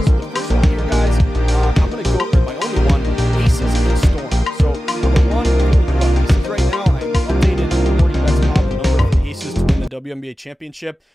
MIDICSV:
0, 0, Header, 1, 7, 480
1, 0, Start_track
1, 0, Tempo, 566038
1, 59, Time_signature, 4, 2, 24, 8
1, 8374, End_track
2, 0, Start_track
2, 0, Title_t, "String machine"
2, 0, Program_c, 0, 50
2, 0, Note_on_c, 0, 79, 68
2, 0, Note_on_c, 0, 86, 87
2, 63, Note_on_c, 0, 70, 73
2, 64, Note_on_c, 0, 87, 85
2, 1947, Note_off_c, 0, 86, 0
2, 1978, Note_on_c, 0, 84, 86
2, 3865, Note_off_c, 0, 79, 0
2, 3867, Note_off_c, 0, 70, 0
2, 3879, Note_off_c, 0, 84, 0
2, 3899, Note_on_c, 0, 70, 80
2, 3899, Note_on_c, 0, 77, 68
2, 3899, Note_on_c, 0, 86, 74
2, 7705, Note_off_c, 0, 70, 0
2, 7705, Note_off_c, 0, 77, 0
2, 7705, Note_off_c, 0, 86, 0
2, 7708, Note_off_c, 0, 87, 0
2, 8374, End_track
3, 0, Start_track
3, 0, Title_t, "Soft synth lead"
3, 0, Program_c, 1, 80
3, 57, Note_on_c, 1, 70, 93
3, 205, Note_off_c, 1, 70, 0
3, 422, Note_on_c, 1, 70, 103
3, 1093, Note_off_c, 1, 70, 0
3, 1737, Note_on_c, 1, 67, 91
3, 1885, Note_off_c, 1, 67, 0
3, 1975, Note_on_c, 1, 72, 94
3, 2124, Note_off_c, 1, 72, 0
3, 2346, Note_on_c, 1, 67, 99
3, 2700, Note_off_c, 1, 67, 0
3, 3902, Note_on_c, 1, 70, 91
3, 4048, Note_off_c, 1, 70, 0
3, 4267, Note_on_c, 1, 70, 105
3, 4936, Note_off_c, 1, 70, 0
3, 5467, Note_on_c, 1, 72, 89
3, 5539, Note_off_c, 1, 72, 0
3, 5583, Note_on_c, 1, 72, 78
3, 5662, Note_off_c, 1, 72, 0
3, 5950, Note_on_c, 1, 70, 94
3, 6085, Note_off_c, 1, 70, 0
3, 6302, Note_on_c, 1, 67, 93
3, 6448, Note_off_c, 1, 67, 0
3, 7264, Note_on_c, 1, 72, 98
3, 7742, Note_off_c, 1, 72, 0
3, 8374, End_track
4, 0, Start_track
4, 0, Title_t, "Synth arpeggio sound"
4, 0, Program_c, 2, 84
4, 60, Note_on_c, 2, 62, 82
4, 179, Note_off_c, 2, 62, 0
4, 186, Note_on_c, 2, 63, 80
4, 231, Note_off_c, 2, 63, 0
4, 300, Note_on_c, 2, 67, 105
4, 384, Note_off_c, 2, 67, 0
4, 427, Note_on_c, 2, 70, 78
4, 502, Note_off_c, 2, 70, 0
4, 541, Note_on_c, 2, 62, 101
4, 624, Note_off_c, 2, 62, 0
4, 664, Note_on_c, 2, 63, 93
4, 711, Note_off_c, 2, 63, 0
4, 780, Note_on_c, 2, 67, 105
4, 830, Note_off_c, 2, 67, 0
4, 908, Note_on_c, 2, 70, 79
4, 983, Note_off_c, 2, 70, 0
4, 1022, Note_on_c, 2, 62, 86
4, 1140, Note_off_c, 2, 62, 0
4, 1148, Note_on_c, 2, 63, 74
4, 1192, Note_off_c, 2, 63, 0
4, 1261, Note_on_c, 2, 67, 105
4, 1345, Note_off_c, 2, 67, 0
4, 1387, Note_on_c, 2, 70, 78
4, 1462, Note_off_c, 2, 70, 0
4, 1502, Note_on_c, 2, 62, 104
4, 1585, Note_off_c, 2, 62, 0
4, 1624, Note_on_c, 2, 63, 100
4, 1670, Note_off_c, 2, 63, 0
4, 1739, Note_on_c, 2, 67, 102
4, 1790, Note_off_c, 2, 67, 0
4, 1863, Note_on_c, 2, 70, 77
4, 1940, Note_off_c, 2, 70, 0
4, 1978, Note_on_c, 2, 62, 82
4, 2098, Note_off_c, 2, 62, 0
4, 2103, Note_on_c, 2, 63, 76
4, 2150, Note_off_c, 2, 63, 0
4, 2218, Note_on_c, 2, 67, 100
4, 2303, Note_off_c, 2, 67, 0
4, 2345, Note_on_c, 2, 70, 82
4, 2422, Note_off_c, 2, 70, 0
4, 2459, Note_on_c, 2, 62, 107
4, 2544, Note_off_c, 2, 62, 0
4, 2584, Note_on_c, 2, 63, 100
4, 2630, Note_off_c, 2, 63, 0
4, 2701, Note_on_c, 2, 67, 104
4, 2751, Note_off_c, 2, 67, 0
4, 2827, Note_on_c, 2, 70, 79
4, 2903, Note_off_c, 2, 70, 0
4, 2944, Note_on_c, 2, 62, 89
4, 3061, Note_off_c, 2, 62, 0
4, 3068, Note_on_c, 2, 63, 81
4, 3113, Note_off_c, 2, 63, 0
4, 3183, Note_on_c, 2, 67, 109
4, 3266, Note_off_c, 2, 67, 0
4, 3307, Note_on_c, 2, 70, 78
4, 3383, Note_off_c, 2, 70, 0
4, 3421, Note_on_c, 2, 62, 104
4, 3504, Note_off_c, 2, 62, 0
4, 3545, Note_on_c, 2, 63, 107
4, 3591, Note_off_c, 2, 63, 0
4, 3660, Note_on_c, 2, 67, 104
4, 3710, Note_off_c, 2, 67, 0
4, 3786, Note_on_c, 2, 70, 79
4, 3862, Note_off_c, 2, 70, 0
4, 3900, Note_on_c, 2, 62, 83
4, 4019, Note_off_c, 2, 62, 0
4, 4026, Note_on_c, 2, 63, 81
4, 4071, Note_off_c, 2, 63, 0
4, 4137, Note_on_c, 2, 65, 106
4, 4223, Note_off_c, 2, 65, 0
4, 4265, Note_on_c, 2, 67, 78
4, 4341, Note_off_c, 2, 67, 0
4, 4380, Note_on_c, 2, 62, 109
4, 4464, Note_off_c, 2, 62, 0
4, 4504, Note_on_c, 2, 63, 99
4, 4550, Note_off_c, 2, 63, 0
4, 4620, Note_on_c, 2, 65, 107
4, 4670, Note_off_c, 2, 65, 0
4, 4745, Note_on_c, 2, 67, 78
4, 4821, Note_off_c, 2, 67, 0
4, 4858, Note_on_c, 2, 62, 85
4, 4979, Note_off_c, 2, 62, 0
4, 4987, Note_on_c, 2, 63, 78
4, 5032, Note_off_c, 2, 63, 0
4, 5099, Note_on_c, 2, 65, 105
4, 5183, Note_off_c, 2, 65, 0
4, 5227, Note_on_c, 2, 67, 77
4, 5303, Note_off_c, 2, 67, 0
4, 5340, Note_on_c, 2, 62, 107
4, 5424, Note_off_c, 2, 62, 0
4, 5465, Note_on_c, 2, 63, 99
4, 5511, Note_off_c, 2, 63, 0
4, 5579, Note_on_c, 2, 65, 100
4, 5630, Note_off_c, 2, 65, 0
4, 5707, Note_on_c, 2, 67, 79
4, 5782, Note_off_c, 2, 67, 0
4, 5819, Note_on_c, 2, 62, 83
4, 5939, Note_off_c, 2, 62, 0
4, 5944, Note_on_c, 2, 63, 80
4, 5990, Note_off_c, 2, 63, 0
4, 6060, Note_on_c, 2, 65, 104
4, 6144, Note_off_c, 2, 65, 0
4, 6187, Note_on_c, 2, 67, 76
4, 6262, Note_off_c, 2, 67, 0
4, 6297, Note_on_c, 2, 62, 99
4, 6383, Note_off_c, 2, 62, 0
4, 6423, Note_on_c, 2, 63, 98
4, 6470, Note_off_c, 2, 63, 0
4, 6536, Note_on_c, 2, 65, 103
4, 6588, Note_off_c, 2, 65, 0
4, 6663, Note_on_c, 2, 67, 82
4, 6741, Note_off_c, 2, 67, 0
4, 6780, Note_on_c, 2, 62, 87
4, 6899, Note_off_c, 2, 62, 0
4, 6905, Note_on_c, 2, 63, 77
4, 6951, Note_off_c, 2, 63, 0
4, 7018, Note_on_c, 2, 72, 82
4, 7103, Note_off_c, 2, 72, 0
4, 7143, Note_on_c, 2, 67, 78
4, 7247, Note_off_c, 2, 67, 0
4, 7257, Note_on_c, 2, 67, 86
4, 7309, Note_off_c, 2, 67, 0
4, 7384, Note_on_c, 2, 67, 110
4, 7461, Note_off_c, 2, 67, 0
4, 7498, Note_on_c, 2, 70, 100
4, 7583, Note_off_c, 2, 70, 0
4, 7624, Note_on_c, 2, 62, 75
4, 7701, Note_off_c, 2, 62, 0
4, 8374, End_track
5, 0, Start_track
5, 0, Title_t, "Analog synth pad"
5, 0, Program_c, 3, 89
5, 51, Note_on_c, 3, 51, 83
5, 57, Note_on_c, 3, 58, 81
5, 63, Note_on_c, 3, 62, 77
5, 70, Note_on_c, 3, 67, 92
5, 748, Note_off_c, 3, 51, 0
5, 751, Note_off_c, 3, 58, 0
5, 754, Note_off_c, 3, 62, 0
5, 757, Note_off_c, 3, 67, 0
5, 1968, Note_on_c, 3, 51, 86
5, 1975, Note_on_c, 3, 58, 80
5, 1979, Note_on_c, 3, 62, 81
5, 1984, Note_on_c, 3, 67, 93
5, 2666, Note_off_c, 3, 51, 0
5, 2670, Note_off_c, 3, 58, 0
5, 2672, Note_off_c, 3, 62, 0
5, 2675, Note_off_c, 3, 67, 0
5, 3891, Note_on_c, 3, 51, 87
5, 3898, Note_on_c, 3, 58, 78
5, 3904, Note_on_c, 3, 62, 79
5, 3908, Note_on_c, 3, 65, 95
5, 4588, Note_off_c, 3, 51, 0
5, 4591, Note_off_c, 3, 58, 0
5, 4594, Note_off_c, 3, 62, 0
5, 4596, Note_off_c, 3, 65, 0
5, 5806, Note_on_c, 3, 51, 85
5, 5812, Note_on_c, 3, 58, 78
5, 5817, Note_on_c, 3, 62, 81
5, 5825, Note_on_c, 3, 65, 98
5, 6505, Note_off_c, 3, 51, 0
5, 6508, Note_off_c, 3, 58, 0
5, 6511, Note_off_c, 3, 62, 0
5, 6515, Note_off_c, 3, 65, 0
5, 7731, Note_on_c, 3, 53, 79
5, 7739, Note_on_c, 3, 56, 78
5, 7743, Note_on_c, 3, 63, 75
5, 7750, Note_on_c, 3, 67, 93
5, 8374, Note_off_c, 3, 53, 0
5, 8374, Note_off_c, 3, 56, 0
5, 8374, Note_off_c, 3, 63, 0
5, 8374, Note_off_c, 3, 67, 0
5, 8374, End_track
6, 0, Start_track
6, 0, Title_t, "Analog synth bass"
6, 0, Program_c, 4, 38
6, 58, Note_on_c, 4, 34, 100
6, 151, Note_off_c, 4, 34, 0
6, 425, Note_on_c, 4, 34, 105
6, 730, Note_off_c, 4, 34, 0
6, 779, Note_on_c, 4, 34, 88
6, 1091, Note_off_c, 4, 34, 0
6, 1145, Note_on_c, 4, 34, 101
6, 1450, Note_off_c, 4, 34, 0
6, 1497, Note_on_c, 4, 29, 93
6, 1590, Note_off_c, 4, 29, 0
6, 1740, Note_on_c, 4, 34, 99
6, 1832, Note_off_c, 4, 34, 0
6, 1978, Note_on_c, 4, 34, 102
6, 2071, Note_off_c, 4, 34, 0
6, 2345, Note_on_c, 4, 34, 107
6, 2650, Note_off_c, 4, 34, 0
6, 2698, Note_on_c, 4, 34, 92
6, 3011, Note_off_c, 4, 34, 0
6, 3065, Note_on_c, 4, 34, 105
6, 3370, Note_off_c, 4, 34, 0
6, 3419, Note_on_c, 4, 29, 91
6, 3511, Note_off_c, 4, 29, 0
6, 3661, Note_on_c, 4, 34, 104
6, 3752, Note_off_c, 4, 34, 0
6, 3898, Note_on_c, 4, 36, 102
6, 3991, Note_off_c, 4, 36, 0
6, 4266, Note_on_c, 4, 36, 103
6, 4570, Note_off_c, 4, 36, 0
6, 4620, Note_on_c, 4, 36, 94
6, 4931, Note_off_c, 4, 36, 0
6, 4985, Note_on_c, 4, 36, 101
6, 5290, Note_off_c, 4, 36, 0
6, 5339, Note_on_c, 4, 31, 95
6, 5431, Note_off_c, 4, 31, 0
6, 5578, Note_on_c, 4, 36, 100
6, 5671, Note_off_c, 4, 36, 0
6, 5819, Note_on_c, 4, 36, 107
6, 5911, Note_off_c, 4, 36, 0
6, 6184, Note_on_c, 4, 36, 106
6, 6490, Note_off_c, 4, 36, 0
6, 6539, Note_on_c, 4, 36, 98
6, 6851, Note_off_c, 4, 36, 0
6, 6907, Note_on_c, 4, 36, 107
6, 7211, Note_off_c, 4, 36, 0
6, 7260, Note_on_c, 4, 31, 91
6, 7438, Note_off_c, 4, 31, 0
6, 7501, Note_on_c, 4, 36, 104
6, 7679, Note_off_c, 4, 36, 0
6, 7739, Note_on_c, 4, 29, 96
6, 7831, Note_off_c, 4, 29, 0
6, 8107, Note_on_c, 4, 29, 103
6, 8374, Note_off_c, 4, 29, 0
6, 8374, End_track
7, 0, Start_track
7, 0, Title_t, "Drums"
7, 58, Note_on_c, 9, 36, 121
7, 63, Note_on_c, 9, 42, 65
7, 143, Note_off_c, 9, 36, 0
7, 147, Note_off_c, 9, 42, 0
7, 189, Note_on_c, 9, 42, 40
7, 273, Note_off_c, 9, 42, 0
7, 301, Note_on_c, 9, 46, 106
7, 301, Note_on_c, 9, 76, 88
7, 386, Note_off_c, 9, 46, 0
7, 386, Note_off_c, 9, 76, 0
7, 427, Note_on_c, 9, 42, 38
7, 512, Note_off_c, 9, 42, 0
7, 538, Note_on_c, 9, 36, 118
7, 539, Note_on_c, 9, 38, 110
7, 541, Note_on_c, 9, 42, 65
7, 623, Note_off_c, 9, 36, 0
7, 624, Note_off_c, 9, 38, 0
7, 626, Note_off_c, 9, 42, 0
7, 666, Note_on_c, 9, 42, 37
7, 751, Note_off_c, 9, 42, 0
7, 780, Note_on_c, 9, 46, 106
7, 865, Note_off_c, 9, 46, 0
7, 906, Note_on_c, 9, 42, 36
7, 991, Note_off_c, 9, 42, 0
7, 1018, Note_on_c, 9, 36, 117
7, 1019, Note_on_c, 9, 42, 64
7, 1103, Note_off_c, 9, 36, 0
7, 1104, Note_off_c, 9, 42, 0
7, 1144, Note_on_c, 9, 42, 41
7, 1229, Note_off_c, 9, 42, 0
7, 1258, Note_on_c, 9, 46, 109
7, 1343, Note_off_c, 9, 46, 0
7, 1385, Note_on_c, 9, 42, 41
7, 1470, Note_off_c, 9, 42, 0
7, 1496, Note_on_c, 9, 38, 115
7, 1497, Note_on_c, 9, 36, 118
7, 1498, Note_on_c, 9, 42, 63
7, 1580, Note_off_c, 9, 38, 0
7, 1582, Note_off_c, 9, 36, 0
7, 1583, Note_off_c, 9, 42, 0
7, 1624, Note_on_c, 9, 42, 38
7, 1709, Note_off_c, 9, 42, 0
7, 1737, Note_on_c, 9, 46, 112
7, 1822, Note_off_c, 9, 46, 0
7, 1865, Note_on_c, 9, 42, 39
7, 1865, Note_on_c, 9, 76, 93
7, 1950, Note_off_c, 9, 42, 0
7, 1950, Note_off_c, 9, 76, 0
7, 1978, Note_on_c, 9, 36, 117
7, 1978, Note_on_c, 9, 42, 69
7, 2063, Note_off_c, 9, 36, 0
7, 2063, Note_off_c, 9, 42, 0
7, 2104, Note_on_c, 9, 42, 41
7, 2189, Note_off_c, 9, 42, 0
7, 2218, Note_on_c, 9, 46, 107
7, 2218, Note_on_c, 9, 76, 89
7, 2303, Note_off_c, 9, 46, 0
7, 2303, Note_off_c, 9, 76, 0
7, 2344, Note_on_c, 9, 42, 41
7, 2429, Note_off_c, 9, 42, 0
7, 2456, Note_on_c, 9, 38, 119
7, 2458, Note_on_c, 9, 42, 69
7, 2459, Note_on_c, 9, 36, 116
7, 2541, Note_off_c, 9, 38, 0
7, 2543, Note_off_c, 9, 36, 0
7, 2543, Note_off_c, 9, 42, 0
7, 2584, Note_on_c, 9, 42, 39
7, 2668, Note_off_c, 9, 42, 0
7, 2698, Note_on_c, 9, 46, 99
7, 2783, Note_off_c, 9, 46, 0
7, 2825, Note_on_c, 9, 42, 41
7, 2910, Note_off_c, 9, 42, 0
7, 2939, Note_on_c, 9, 36, 119
7, 2941, Note_on_c, 9, 42, 67
7, 3023, Note_off_c, 9, 36, 0
7, 3026, Note_off_c, 9, 42, 0
7, 3068, Note_on_c, 9, 42, 40
7, 3153, Note_off_c, 9, 42, 0
7, 3180, Note_on_c, 9, 46, 108
7, 3265, Note_off_c, 9, 46, 0
7, 3307, Note_on_c, 9, 42, 40
7, 3392, Note_off_c, 9, 42, 0
7, 3418, Note_on_c, 9, 38, 110
7, 3420, Note_on_c, 9, 36, 118
7, 3420, Note_on_c, 9, 42, 61
7, 3503, Note_off_c, 9, 38, 0
7, 3504, Note_off_c, 9, 36, 0
7, 3505, Note_off_c, 9, 42, 0
7, 3545, Note_on_c, 9, 42, 43
7, 3629, Note_off_c, 9, 42, 0
7, 3659, Note_on_c, 9, 46, 110
7, 3744, Note_off_c, 9, 46, 0
7, 3785, Note_on_c, 9, 42, 42
7, 3785, Note_on_c, 9, 76, 92
7, 3870, Note_off_c, 9, 42, 0
7, 3870, Note_off_c, 9, 76, 0
7, 3899, Note_on_c, 9, 36, 120
7, 3900, Note_on_c, 9, 42, 69
7, 3984, Note_off_c, 9, 36, 0
7, 3984, Note_off_c, 9, 42, 0
7, 4024, Note_on_c, 9, 42, 43
7, 4109, Note_off_c, 9, 42, 0
7, 4140, Note_on_c, 9, 46, 100
7, 4140, Note_on_c, 9, 76, 88
7, 4225, Note_off_c, 9, 46, 0
7, 4225, Note_off_c, 9, 76, 0
7, 4266, Note_on_c, 9, 42, 42
7, 4351, Note_off_c, 9, 42, 0
7, 4377, Note_on_c, 9, 38, 116
7, 4379, Note_on_c, 9, 36, 113
7, 4379, Note_on_c, 9, 42, 66
7, 4462, Note_off_c, 9, 38, 0
7, 4464, Note_off_c, 9, 36, 0
7, 4464, Note_off_c, 9, 42, 0
7, 4506, Note_on_c, 9, 42, 41
7, 4591, Note_off_c, 9, 42, 0
7, 4620, Note_on_c, 9, 46, 103
7, 4705, Note_off_c, 9, 46, 0
7, 4745, Note_on_c, 9, 42, 41
7, 4830, Note_off_c, 9, 42, 0
7, 4859, Note_on_c, 9, 36, 109
7, 4859, Note_on_c, 9, 42, 67
7, 4944, Note_off_c, 9, 36, 0
7, 4944, Note_off_c, 9, 42, 0
7, 4987, Note_on_c, 9, 42, 45
7, 5072, Note_off_c, 9, 42, 0
7, 5099, Note_on_c, 9, 46, 101
7, 5184, Note_off_c, 9, 46, 0
7, 5225, Note_on_c, 9, 42, 43
7, 5310, Note_off_c, 9, 42, 0
7, 5338, Note_on_c, 9, 38, 117
7, 5339, Note_on_c, 9, 36, 117
7, 5340, Note_on_c, 9, 42, 65
7, 5423, Note_off_c, 9, 38, 0
7, 5424, Note_off_c, 9, 36, 0
7, 5425, Note_off_c, 9, 42, 0
7, 5466, Note_on_c, 9, 42, 42
7, 5551, Note_off_c, 9, 42, 0
7, 5581, Note_on_c, 9, 46, 110
7, 5666, Note_off_c, 9, 46, 0
7, 5706, Note_on_c, 9, 42, 42
7, 5706, Note_on_c, 9, 76, 88
7, 5791, Note_off_c, 9, 42, 0
7, 5791, Note_off_c, 9, 76, 0
7, 5819, Note_on_c, 9, 36, 118
7, 5819, Note_on_c, 9, 42, 72
7, 5904, Note_off_c, 9, 36, 0
7, 5904, Note_off_c, 9, 42, 0
7, 5944, Note_on_c, 9, 42, 43
7, 6029, Note_off_c, 9, 42, 0
7, 6059, Note_on_c, 9, 36, 58
7, 6059, Note_on_c, 9, 46, 102
7, 6059, Note_on_c, 9, 76, 83
7, 6144, Note_off_c, 9, 36, 0
7, 6144, Note_off_c, 9, 46, 0
7, 6144, Note_off_c, 9, 76, 0
7, 6185, Note_on_c, 9, 42, 44
7, 6270, Note_off_c, 9, 42, 0
7, 6297, Note_on_c, 9, 38, 118
7, 6299, Note_on_c, 9, 36, 120
7, 6299, Note_on_c, 9, 42, 71
7, 6382, Note_off_c, 9, 38, 0
7, 6384, Note_off_c, 9, 36, 0
7, 6384, Note_off_c, 9, 42, 0
7, 6426, Note_on_c, 9, 42, 42
7, 6510, Note_off_c, 9, 42, 0
7, 6538, Note_on_c, 9, 46, 105
7, 6623, Note_off_c, 9, 46, 0
7, 6664, Note_on_c, 9, 42, 42
7, 6749, Note_off_c, 9, 42, 0
7, 6778, Note_on_c, 9, 42, 73
7, 6778, Note_on_c, 9, 48, 64
7, 6779, Note_on_c, 9, 36, 120
7, 6863, Note_off_c, 9, 42, 0
7, 6863, Note_off_c, 9, 48, 0
7, 6864, Note_off_c, 9, 36, 0
7, 6905, Note_on_c, 9, 38, 60
7, 6905, Note_on_c, 9, 42, 45
7, 6989, Note_off_c, 9, 38, 0
7, 6989, Note_off_c, 9, 42, 0
7, 7019, Note_on_c, 9, 46, 102
7, 7019, Note_on_c, 9, 48, 82
7, 7104, Note_off_c, 9, 46, 0
7, 7104, Note_off_c, 9, 48, 0
7, 7145, Note_on_c, 9, 38, 71
7, 7145, Note_on_c, 9, 42, 45
7, 7230, Note_off_c, 9, 38, 0
7, 7230, Note_off_c, 9, 42, 0
7, 7256, Note_on_c, 9, 38, 125
7, 7258, Note_on_c, 9, 42, 69
7, 7258, Note_on_c, 9, 47, 83
7, 7259, Note_on_c, 9, 36, 117
7, 7341, Note_off_c, 9, 38, 0
7, 7343, Note_off_c, 9, 42, 0
7, 7343, Note_off_c, 9, 47, 0
7, 7344, Note_off_c, 9, 36, 0
7, 7385, Note_on_c, 9, 42, 41
7, 7470, Note_off_c, 9, 42, 0
7, 7499, Note_on_c, 9, 38, 103
7, 7499, Note_on_c, 9, 46, 110
7, 7584, Note_off_c, 9, 38, 0
7, 7584, Note_off_c, 9, 46, 0
7, 7624, Note_on_c, 9, 42, 45
7, 7624, Note_on_c, 9, 45, 93
7, 7624, Note_on_c, 9, 76, 88
7, 7709, Note_off_c, 9, 42, 0
7, 7709, Note_off_c, 9, 45, 0
7, 7709, Note_off_c, 9, 76, 0
7, 7737, Note_on_c, 9, 42, 83
7, 7739, Note_on_c, 9, 36, 113
7, 7822, Note_off_c, 9, 42, 0
7, 7824, Note_off_c, 9, 36, 0
7, 7978, Note_on_c, 9, 46, 98
7, 8063, Note_off_c, 9, 46, 0
7, 8105, Note_on_c, 9, 42, 53
7, 8189, Note_off_c, 9, 42, 0
7, 8216, Note_on_c, 9, 38, 116
7, 8218, Note_on_c, 9, 42, 78
7, 8219, Note_on_c, 9, 36, 108
7, 8301, Note_off_c, 9, 38, 0
7, 8303, Note_off_c, 9, 42, 0
7, 8304, Note_off_c, 9, 36, 0
7, 8343, Note_on_c, 9, 42, 36
7, 8374, Note_off_c, 9, 42, 0
7, 8374, End_track
0, 0, End_of_file